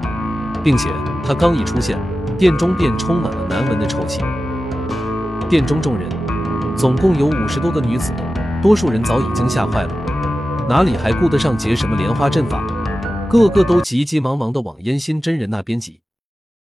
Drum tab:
SD |----------------|----o-------o---|----------------|----------------|
T2 |------oo-----o--|------o---------|------oo-----o--|------oo-----o--|
FT |o--o-oo-oo-o---o|o--o-oooo--o---o|o--o-oo-oo-o---o|o--o-oo-oo-o---o|
BD |o---o---o-o---o-|o-------o-------|o---o---o-o---o-|o---o---o-o---o-|

SD |----------------|
T2 |------oo-----o--|
FT |o--o-oo-oo-o---o|
BD |o---o---o-o---o-|